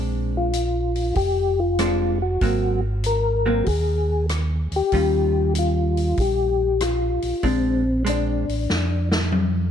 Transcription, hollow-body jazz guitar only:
0.00 0.51 G#3 soft
0.00 0.51 C4 soft
0.00 0.51 D4 medium
1.79 2.17 G#3 medium
1.79 2.18 C4 medium
1.79 2.18 D4 medium
2.42 2.80 F#3 soft
2.42 2.80 A#3 soft
2.42 2.81 C4 medium
3.46 3.65 F#3 medium
3.46 3.65 A#3 medium
3.46 3.66 C4 medium
4.93 6.69 D#3 medium
4.93 6.69 G3 medium
4.93 6.69 C#4 medium
4.93 6.69 F4 medium
7.43 7.81 G#3 soft
7.43 7.82 C4 medium
7.43 7.82 D4 medium
8.05 8.44 G#3 medium
8.05 8.44 C4 medium
8.05 8.44 D4 medium

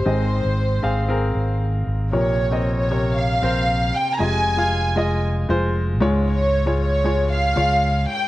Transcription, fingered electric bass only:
0.06 0.42 G#1 medium
0.45 0.81 G#1 medium
0.83 1.31 G#1 medium
1.35 1.83 G#1 medium
1.87 2.11 G#1 medium
2.13 3.38 A#1 medium
3.42 3.90 A#1 medium
4.20 5.46 F1 medium
5.49 6.01 F1 medium
6.01 7.53 C#2 medium
7.57 8.05 C#2 medium

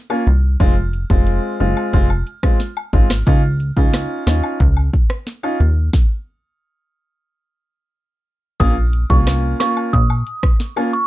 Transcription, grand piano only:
0.10 0.23 A#3 medium
0.10 0.23 C#4 medium
0.10 0.23 F4 medium
0.60 0.73 G#3 loud
0.60 0.73 C4 medium
0.60 0.73 F4 loud
1.10 1.56 G#3 medium
1.10 1.56 C4 medium
1.10 1.56 F4 medium
1.60 1.91 G#3 medium
1.60 1.91 C4 medium
1.60 1.91 F4 medium
1.93 2.06 G#3 medium
1.93 2.07 C4 medium
1.93 2.07 F4 loud
2.43 2.57 G#3 medium
2.43 2.57 C4 medium
2.43 2.57 F4 medium
2.93 3.07 G#3 medium
2.93 3.07 C4 medium
2.93 3.07 F4 medium
3.27 3.40 C#4 medium
3.27 3.40 D#4 medium
3.27 3.40 F4 loud
3.76 4.23 C#4 medium
3.76 4.23 D#4 medium
3.76 4.23 F4 medium
4.26 4.57 C#4 medium
4.26 4.57 D#4 medium
4.26 4.58 F4 medium
5.43 5.57 C#4 medium
5.43 5.57 D#4 medium
5.43 5.57 F4 medium
8.60 8.73 A#3 medium
8.60 8.73 C#4 medium
8.60 8.73 F4 loud
9.10 9.56 A#3 medium
9.10 9.56 C#4 medium
9.10 9.56 F4 medium
9.60 9.91 A#3 medium
9.60 9.91 C#4 medium
9.60 9.91 F4 medium
10.76 10.90 A#3 medium
10.76 10.90 C#4 medium
10.76 10.90 F4 medium

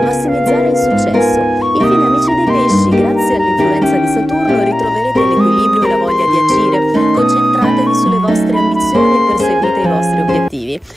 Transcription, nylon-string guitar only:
0.00 0.89 C#3 medium
0.00 0.43 B3 medium
0.00 0.43 F4 medium
0.00 0.43 A#4 medium
0.46 1.10 B3 medium
0.46 1.10 F4 medium
0.46 1.10 A#4 medium
0.91 1.78 G#2 medium
1.13 1.77 B3 medium
1.13 1.77 F4 medium
1.13 1.77 A#4 medium
1.80 2.67 C3 medium
1.80 2.44 A#3 medium
1.80 2.44 D#4 medium
1.80 2.44 G4 medium
2.47 2.88 A#3 medium
2.47 2.88 D#4 medium
2.47 2.89 G4 medium
2.70 3.57 G2 medium
2.91 3.57 A#3 medium
2.91 3.57 D#4 medium
2.91 3.57 G4 medium
3.58 4.46 D#3 medium
3.58 3.78 C#4 medium
3.58 3.78 E4 medium
3.58 3.78 G4 medium
3.81 4.45 C#4 medium
3.81 4.45 E4 medium
3.81 4.45 G4 medium
4.47 5.35 A#2 medium
4.47 4.93 C#4 medium
4.47 4.93 E4 medium
4.47 4.93 G4 medium
5.15 5.80 C4 medium
5.15 5.81 G4 medium
5.15 5.81 A#4 medium
5.36 6.24 G#3 medium
5.81 6.26 C4 medium
5.81 6.26 G4 medium
5.81 6.27 A#4 medium
6.27 7.14 D#3 medium
6.49 6.90 C4 medium
6.49 6.90 G4 medium
6.49 6.91 A#4 medium
6.94 7.57 A3 medium
6.94 7.57 C#4 medium
6.94 7.58 D#4 medium
7.16 8.03 B2 medium
7.62 8.06 A3 medium
7.62 8.06 C#4 medium
7.62 8.06 D#4 medium
8.06 8.92 F#3 medium
8.27 8.91 A3 medium
8.27 8.91 C#4 medium
8.27 8.91 D#4 medium
8.94 9.81 A#3 medium
8.94 9.35 C#4 medium
8.94 9.36 G#4 medium
8.94 9.36 C5 medium
9.39 9.58 C#4 medium
9.39 9.58 G#4 medium
9.39 9.58 C5 medium
9.62 10.25 C#4 medium
9.62 10.25 G#4 medium
9.62 10.25 C5 medium
9.84 10.48 F3 medium
10.28 10.48 C#4 medium
10.28 10.48 G#4 medium
10.28 10.48 C5 medium

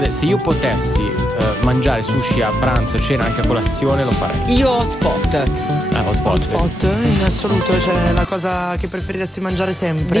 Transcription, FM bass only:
0.05 0.14 B1 loud
0.28 0.36 B2 medium
0.50 0.59 B1 medium
0.73 0.82 B1 medium
0.84 0.93 B1 medium
0.96 1.04 B1 loud
1.18 1.27 B1 loud
1.41 1.49 B1 loud
1.63 1.72 B2 loud
1.86 1.94 A1 loud
2.08 2.17 A2 loud
2.31 2.39 A1 loud
2.53 2.62 A1 medium
2.65 2.73 A1 medium
2.76 2.85 A1 loud
2.98 3.07 A1 loud
3.21 3.30 A1 loud
3.44 3.52 A2 medium
3.66 3.75 E1 loud
3.89 3.97 E2 loud
4.11 4.20 E1 loud
4.34 4.42 E1 loud
4.45 4.54 E1 medium
4.56 4.65 E1 loud
4.79 4.88 E1 loud
5.02 5.10 E1 loud
5.24 5.33 E2 loud
5.47 5.55 D2 loud
5.69 5.78 D3 loud
5.92 6.00 D2 medium
6.14 6.23 D2 loud
6.26 6.34 D2 medium
6.37 6.46 D2 loud
6.59 6.68 D2 medium
6.82 6.91 D2 loud
7.05 7.13 D3 loud
7.27 7.36 A1 loud
7.50 7.58 A2 loud
7.72 7.81 A1 medium
7.95 8.03 A1 medium
8.06 8.15 A1 loud
8.17 8.25 A1 loud

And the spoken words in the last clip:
de- Se io potessi eh, mangiare sushi a pranzo, cena, anche a colazione, lo farei. Io hot pot. Ah, hot pot. Hot pot in assoluto, cioè la cosa che preferiresti mangiare sempre.